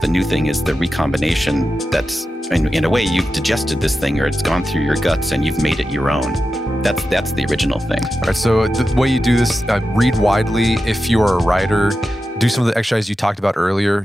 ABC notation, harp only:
X:1
M:4/4
L:1/16
Q:"Swing 16ths" 1/4=95
K:Am
V:1 name="Harp"
E B, G z4 z A, A E B, G z3 | z2 A, A E B, G z4 z A, A E B, | G z4 z A, A E B, C z4 z | z4 A, A E B, G z4 z A, A |
E B, G z4 z A, A E B, G z3 |]